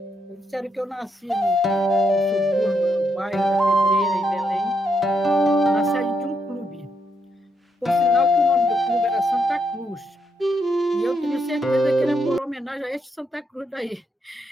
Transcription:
0.00 0.83 G3 medium
1.30 1.33 F5 medium
1.30 1.43 G5 medium
1.42 1.67 F5 medium
1.64 3.32 G3 medium
1.68 1.86 G5 medium
1.89 2.11 F5 medium
2.10 2.54 D5 medium
2.52 3.15 C5 medium
3.33 5.01 G3 medium
3.37 3.61 G5 medium
3.59 4.03 C6 medium
4.02 4.25 A#5 medium
4.23 4.36 G5 medium
4.37 4.45 A#5 soft
4.44 4.88 G5 medium
4.86 5.05 F5 medium
5.02 7.46 G3 medium
5.07 6.24 G5 medium
5.24 6.87 D4 soft
5.46 7.07 G4 soft
5.66 7.27 A#4 soft
5.87 7.48 D5 soft
7.85 10.39 F3 medium
7.85 8.70 F5 medium
8.68 8.87 G5 medium
8.87 9.10 F5 medium
8.87 8.91 G5 medium
9.08 9.74 G5 medium
10.40 10.53 G4 medium
10.53 10.63 G4 medium
10.61 11.25 F4 medium
11.23 11.65 D4 medium
11.62 12.38 C3 medium
11.62 12.06 C5 medium
12.04 12.27 D4 medium
12.26 12.38 F4 medium

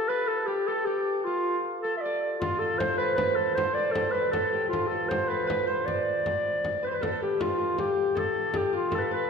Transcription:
0.00 1.26 F4 medium
0.00 0.47 G4 medium
0.00 0.67 A4 medium
0.08 0.29 B4 medium
0.08 2.14 B4 medium
0.27 0.48 A4 medium
0.46 0.69 G4 medium
0.46 0.86 G4 medium
0.67 0.87 A4 medium
0.67 1.84 A4 medium
0.85 1.21 G4 medium
0.85 3.22 G4 medium
1.21 1.57 F4 medium
1.21 1.26 G4 medium
1.27 2.43 F4 medium
1.82 1.95 A4 medium
1.82 2.61 A4 medium
1.97 2.31 D5 medium
1.97 2.02 E5 medium
2.05 3.77 D5 medium
2.40 2.61 F4 medium
2.40 4.72 F4 medium
2.40 frame drum medium
2.59 2.80 A4 medium
2.59 3.36 A4 medium
2.78 2.97 C5 loud
2.78 3.05 C5 medium
2.78 frame drum medium
2.98 3.15 B4 medium
2.98 3.18 B4 medium
3.15 3.36 B4 medium
3.15 3.64 B4 medium
3.15 frame drum medium
3.35 3.54 A4 medium
3.35 3.95 A4 medium
3.35 frame drum soft
3.55 3.75 C5 medium
3.55 4.20 C5 medium
3.55 frame drum medium
3.74 3.93 D5 medium
3.74 5.62 D5 medium
3.91 4.12 A4 medium
3.91 frame drum medium
3.96 4.33 A4 medium
4.11 4.31 B4 medium
4.11 5.16 B4 medium
4.31 4.68 A4 medium
4.31 4.91 A4 medium
4.31 frame drum medium
4.52 6.88 G4 medium
4.52 frame drum soft
4.69 4.89 F4 medium
4.69 7.25 F4 medium
4.73 frame drum medium
4.88 5.10 A4 medium
4.88 7.01 A4 medium
5.08 5.30 C5 medium
5.08 5.36 C5 medium
5.08 frame drum medium
5.28 5.47 B4 medium
5.47 5.73 B4 medium
5.47 5.66 B4 medium
5.47 frame drum medium
5.67 5.87 C5 medium
5.67 6.89 C5 medium
5.86 6.82 D5 medium
5.86 7.73 D5 medium
5.86 frame drum medium
6.26 frame drum medium
6.46 frame drum soft
6.64 frame drum medium
6.83 6.91 B4 medium
6.83 6.88 B4 medium
6.83 6.95 C5 medium
6.91 8.96 B4 medium
6.91 7.03 B4 medium
7.01 7.07 A4 medium
7.01 7.21 A4 medium
7.01 frame drum medium
7.07 7.11 A4 medium
7.12 8.15 A4 medium
7.22 7.77 G4 medium
7.22 7.43 G4 medium
7.40 7.57 F4 medium
7.40 7.79 F4 medium
7.40 frame drum medium
7.58 8.72 F4 medium
7.58 frame drum soft
7.78 8.53 G4 medium
7.78 8.19 G4 medium
7.78 frame drum medium
7.98 frame drum soft
8.15 8.90 A4 medium
8.15 8.58 A4 medium
8.15 frame drum medium
8.54 9.29 G4 medium
8.54 8.74 G4 medium
8.54 frame drum medium
8.73 9.29 F4 medium
8.73 8.92 F4 medium
8.73 frame drum soft
8.91 9.01 A4 medium
8.91 8.99 A4 medium
8.91 frame drum medium
8.98 9.29 A4 medium
8.98 9.05 B4 medium
9.04 9.12 A4 medium
9.11 9.29 B4 medium
9.11 frame drum soft

